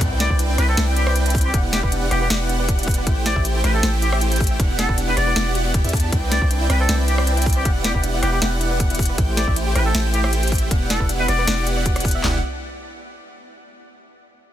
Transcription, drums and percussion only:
0.01 kick, closed hi-hat
0.20 snare, closed hi-hat
0.30 kick
0.39 closed hi-hat
0.58 cross-stick, closed hi-hat
0.77 snare, closed hi-hat
0.96 closed hi-hat
1.07 cross-stick
1.16 closed hi-hat
1.26 closed hi-hat
1.30 closed hi-hat
1.35 kick, closed hi-hat, open hi-hat
1.41 closed hi-hat
1.54 kick, closed hi-hat
1.73 snare, closed hi-hat
1.83 kick
1.92 closed hi-hat
2.11 cross-stick, closed hi-hat
2.30 snare, closed hi-hat
2.49 closed hi-hat
2.69 kick, closed hi-hat
2.79 closed hi-hat
2.83 closed hi-hat
2.88 kick, closed hi-hat, open hi-hat
2.94 closed hi-hat
3.07 kick, closed hi-hat
3.26 snare, closed hi-hat
3.36 kick
3.45 closed hi-hat
3.64 cross-stick, closed hi-hat
3.83 snare, closed hi-hat
4.02 closed hi-hat
4.12 cross-stick
4.21 closed hi-hat
4.32 closed hi-hat
4.36 closed hi-hat
4.40 kick, closed hi-hat, open hi-hat
4.47 closed hi-hat
4.60 kick, closed hi-hat
4.79 snare, closed hi-hat
4.89 kick
4.98 closed hi-hat
5.17 cross-stick, closed hi-hat
5.36 snare, closed hi-hat
5.55 closed hi-hat
5.74 kick, closed hi-hat
5.84 closed hi-hat
5.89 closed hi-hat
5.93 kick, closed hi-hat, open hi-hat
6.00 closed hi-hat
6.12 kick, closed hi-hat
6.32 snare, closed hi-hat
6.42 kick
6.51 closed hi-hat
6.70 cross-stick, closed hi-hat
6.89 snare, closed hi-hat
7.08 closed hi-hat
7.18 cross-stick
7.27 closed hi-hat
7.37 closed hi-hat
7.42 closed hi-hat
7.46 kick, closed hi-hat, open hi-hat
7.53 closed hi-hat
7.65 kick, closed hi-hat
7.84 snare, closed hi-hat
7.95 kick
8.04 closed hi-hat
8.23 cross-stick, closed hi-hat
8.42 snare, closed hi-hat
8.61 closed hi-hat
8.80 kick, closed hi-hat
8.90 closed hi-hat
8.95 closed hi-hat
8.99 kick, closed hi-hat, open hi-hat
9.05 closed hi-hat
9.18 kick, closed hi-hat
9.37 snare, closed hi-hat
9.48 kick
9.56 closed hi-hat
9.76 cross-stick, closed hi-hat
9.95 snare, closed hi-hat
10.14 closed hi-hat
10.24 cross-stick
10.33 closed hi-hat
10.43 closed hi-hat
10.48 closed hi-hat
10.52 kick, closed hi-hat, open hi-hat
10.58 closed hi-hat
10.71 kick, closed hi-hat
10.90 snare, closed hi-hat
11.00 kick
11.09 closed hi-hat
11.28 cross-stick, closed hi-hat
11.47 snare, closed hi-hat
11.67 closed hi-hat
11.86 kick, closed hi-hat
11.96 cross-stick, closed hi-hat
12.00 closed hi-hat
12.05 kick, closed hi-hat, open hi-hat
12.11 closed hi-hat
12.24 snare, clap, floor tom

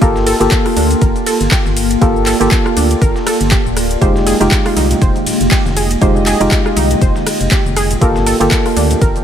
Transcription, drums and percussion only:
0.02 kick, closed hi-hat, shaker
0.16 snare, shaker
0.27 closed hi-hat, open hi-hat, ride, shaker
0.41 closed hi-hat, shaker
0.51 kick, snare, clap, closed hi-hat, shaker
0.66 cross-stick, open hi-hat, shaker
0.77 closed hi-hat, open hi-hat, ride, shaker
0.91 closed hi-hat, shaker
1.01 kick, closed hi-hat, shaker
1.16 closed hi-hat, shaker
1.26 closed hi-hat, open hi-hat, ride, shaker
1.41 snare, closed hi-hat, shaker
1.51 kick, snare, clap, closed hi-hat, open hi-hat, shaker
1.66 snare, shaker
1.77 closed hi-hat, open hi-hat, ride, shaker
1.91 closed hi-hat, shaker
2.02 kick, closed hi-hat, shaker
2.16 shaker
2.26 snare, clap, closed hi-hat, open hi-hat, ride, shaker
2.41 closed hi-hat, shaker
2.51 kick, snare, clap, closed hi-hat, shaker
2.66 cross-stick, shaker
2.77 closed hi-hat, open hi-hat, ride, shaker
2.91 closed hi-hat, shaker
3.02 kick, closed hi-hat, shaker
3.16 snare, shaker
3.27 cross-stick, closed hi-hat, open hi-hat, ride, shaker
3.41 closed hi-hat, shaker
3.51 kick, snare, clap, closed hi-hat, shaker
3.66 shaker
3.77 cross-stick, closed hi-hat, open hi-hat, ride, shaker
3.91 closed hi-hat, shaker
4.01 kick, closed hi-hat, high conga, shaker
4.16 snare, low conga, shaker
4.27 closed hi-hat, open hi-hat, ride, shaker
4.41 closed hi-hat, high conga, shaker
4.51 kick, snare, clap, closed hi-hat, shaker
4.66 cross-stick, open hi-hat, shaker
4.76 closed hi-hat, open hi-hat, ride, high conga, shaker
4.91 closed hi-hat, low conga, shaker
5.02 kick, closed hi-hat, shaker
5.16 closed hi-hat, high conga, shaker
5.27 closed hi-hat, open hi-hat, ride, low conga, shaker
5.41 snare, closed hi-hat, shaker
5.51 kick, snare, clap, closed hi-hat, open hi-hat, shaker
5.66 snare, high conga, shaker
5.77 closed hi-hat, open hi-hat, ride, shaker
5.91 closed hi-hat, shaker
6.01 kick, closed hi-hat, high conga, shaker
6.15 low conga, shaker
6.26 snare, clap, closed hi-hat, open hi-hat, ride, shaker
6.41 closed hi-hat, high conga, shaker
6.51 kick, snare, clap, closed hi-hat, shaker
6.66 cross-stick, shaker
6.76 closed hi-hat, open hi-hat, ride, high conga, shaker
6.91 closed hi-hat, low conga, shaker
7.01 kick, closed hi-hat, shaker
7.15 snare, high conga, shaker
7.27 cross-stick, closed hi-hat, open hi-hat, ride, shaker
7.41 closed hi-hat, shaker
7.51 kick, snare, clap, closed hi-hat, shaker
7.66 high conga, shaker
7.77 cross-stick, closed hi-hat, open hi-hat, ride, shaker
7.91 closed hi-hat, low conga, shaker
8.01 kick, closed hi-hat, high conga, shaker
8.15 snare, low conga, shaker
8.27 closed hi-hat, open hi-hat, ride, shaker
8.41 closed hi-hat, high conga, shaker
8.51 kick, snare, clap, closed hi-hat, shaker
8.66 cross-stick, open hi-hat, shaker
8.77 closed hi-hat, open hi-hat, ride, high conga, shaker
8.91 closed hi-hat, low conga, shaker
9.01 kick, closed hi-hat, shaker
9.16 closed hi-hat, high conga, shaker

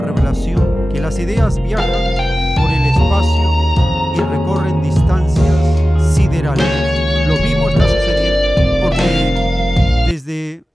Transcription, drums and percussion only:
0.17 kick, closed hi-hat
0.57 kick, closed hi-hat
0.98 closed hi-hat
1.37 kick, closed hi-hat
1.77 cross-stick, closed hi-hat
2.16 closed hi-hat
2.56 kick, closed hi-hat
2.96 kick, closed hi-hat
3.37 closed hi-hat
3.76 kick, closed hi-hat
4.16 cross-stick, closed hi-hat
4.56 closed hi-hat
4.96 kick, closed hi-hat
5.36 kick, closed hi-hat, crash
5.77 closed hi-hat
6.17 kick, closed hi-hat
6.56 snare, closed hi-hat
6.96 closed hi-hat
7.36 closed hi-hat
7.76 kick, closed hi-hat
8.17 closed hi-hat
8.57 kick, closed hi-hat
8.96 snare, closed hi-hat
9.37 closed hi-hat
9.77 kick, closed hi-hat

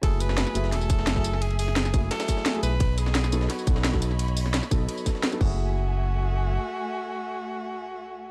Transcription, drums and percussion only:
0.03 kick, closed hi-hat, ride
0.20 closed hi-hat, ride, tambourine
0.29 snare
0.38 snare, closed hi-hat, ride
0.47 snare, tambourine
0.55 closed hi-hat, ride, tambourine
0.64 snare
0.72 snare, closed hi-hat, ride
0.81 tambourine
0.90 kick, closed hi-hat, ride, tambourine
0.99 snare
1.07 snare, closed hi-hat, ride
1.16 kick, snare
1.24 closed hi-hat, ride, tambourine
1.33 snare
1.42 closed hi-hat, ride
1.51 ride
1.59 closed hi-hat, open hi-hat, tambourine
1.68 snare
1.76 snare, closed hi-hat, ride
1.85 snare, tambourine
1.94 kick, closed hi-hat, ride, tambourine
2.11 snare, closed hi-hat, ride
2.20 snare, ride, tambourine
2.28 kick, snare, closed hi-hat, ride, tambourine
2.37 snare
2.46 snare, closed hi-hat, ride
2.55 ride
2.63 closed hi-hat, ride, tambourine
2.80 kick, closed hi-hat, ride
2.98 closed hi-hat, ride, tambourine
3.06 snare
3.15 snare, closed hi-hat, ride
3.24 snare, tambourine
3.32 closed hi-hat, ride, tambourine
3.41 snare
3.50 snare, closed hi-hat, ride
3.59 tambourine
3.67 kick, closed hi-hat, ride, tambourine
3.76 snare
3.84 snare, closed hi-hat, ride
3.93 kick, snare
4.02 closed hi-hat, ride, tambourine
4.11 snare
4.19 closed hi-hat, ride
4.28 ride
4.37 closed hi-hat, open hi-hat, tambourine
4.46 snare
4.54 snare, closed hi-hat, ride
4.63 snare, tambourine
4.71 kick, closed hi-hat, ride, tambourine
4.89 closed hi-hat, ride
4.98 tambourine
5.06 kick, snare, closed hi-hat, ride, tambourine
5.15 snare
5.23 snare, closed hi-hat, ride
5.32 ride, tambourine
5.41 kick, crash

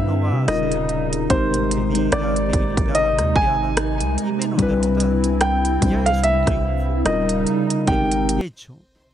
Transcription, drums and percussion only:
0.48 cross-stick, closed hi-hat
0.72 closed hi-hat
0.89 closed hi-hat
1.13 closed hi-hat
1.30 kick, closed hi-hat
1.54 closed hi-hat
1.71 closed hi-hat
1.95 closed hi-hat
2.12 cross-stick, closed hi-hat
2.36 closed hi-hat
2.53 kick, closed hi-hat
2.77 kick, closed hi-hat
2.95 closed hi-hat
3.19 cross-stick, closed hi-hat
3.36 kick
3.77 cross-stick, closed hi-hat
4.00 closed hi-hat
4.18 closed hi-hat
4.42 closed hi-hat
4.59 kick, closed hi-hat
4.83 closed hi-hat
5.00 closed hi-hat
5.24 closed hi-hat
5.41 cross-stick, closed hi-hat
5.65 closed hi-hat
5.82 kick, closed hi-hat
6.06 closed hi-hat
6.24 closed hi-hat
6.47 kick, cross-stick, closed hi-hat
7.06 cross-stick, closed hi-hat
7.29 closed hi-hat
7.47 closed hi-hat
7.70 closed hi-hat
7.87 kick, closed hi-hat
8.12 closed hi-hat
8.29 closed hi-hat

